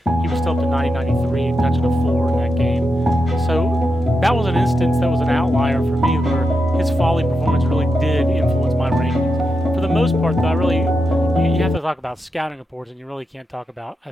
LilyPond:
<<
  \new Staff \with { instrumentName = "Felt piano" } { \time 4/4 \key cis \minor \tempo 4 = 82 << { gis''8 r2. r8 | gis''8 r2. r8 | b''8 r2. r8 | a''8 r2. r8 | } \\ { \tuplet 3/2 { r8 b'8 cis''8 b'8 cis''8 gis'8 gis''8 b'8 cis''8 b'8 cis''8 gis'8 } | \tuplet 3/2 { r8 b'8 e''8 b'8 e''8 gis'8 gis''8 b'8 e''8 b'8 e''8 gis'8 } | \tuplet 3/2 { r8 cis''8 dis''8 cis''8 dis''8 b'8 b''8 cis''8 dis''8 cis''8 dis''8 b'8 } | \tuplet 3/2 { r8 cis''8 fis''8 cis''8 fis''8 a'8 a''8 cis''8 fis''8 cis''8 fis''8 a'8 } | } >> }
  \new Staff \with { instrumentName = "Felt piano" } { \clef bass \time 4/4 \key cis \minor \tuplet 3/2 { e,8 b4 b8 b,4 e,8 b4 b8 b,4 } | \tuplet 3/2 { e,8 b4 b8 b,4 b,8 b4 b8 b,4 } | \tuplet 3/2 { e,8 cis'4 cis'8 b,4 e,8 cis'4 cis'8 b,4 } | \tuplet 3/2 { e,8 cis'4 cis'8 e4 e,8 cis'4 cis'8 e4 } | }
>>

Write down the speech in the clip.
He was still up to 90 93 and touching a four in that game. So that was an instance that was an outlier for me where his folly performance really did influence my rankings. For the most part, though, I really you, you have to talk about scouting reports, and you really can't talk about I